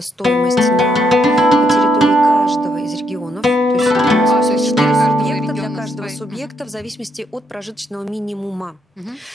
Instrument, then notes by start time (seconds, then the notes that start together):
guzheng
0.24 B3
0.57 A3
0.79 B3
0.95 A3
1.11 B3
1.24 D4
1.38 E4
1.51 D4
1.69 E4
2.01 D4
3.44 B3
3.79 D5 E5
3.86 B4
3.90 A4
3.95 G4
3.99 E4
4.04 B3 D4
4.10 A3
4.77 D3 D4